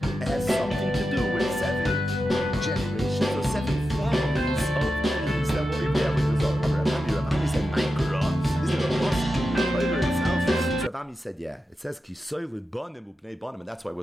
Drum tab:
CC |----------------|----------------|----------------|----------------|
RD |----------------|----------------|----------------|----------------|
HH |x-x-x-x-x-x-x-x-|x-x-x-x-x-x-x-x-|x-x-x-x-x-x-x-x-|x-x-x-x-x-x-x-x-|
SD |----o-------o---|----o-------o---|----o-------o---|----o-------o---|
BD |o-o---o-o-o-----|o-----o-o-o---o-|o-o---o-o-o-----|o-----o-o-o---o-|

CC |x---------------|x---------------|
RD |----------------|--x-x-x-x-x-x-x-|
HH |--x-x-x-x-x-----|----------------|
SD |----o-------oooo|----o-------o---|
BD |o-o---o-o-o-----|o-o-----o-o-----|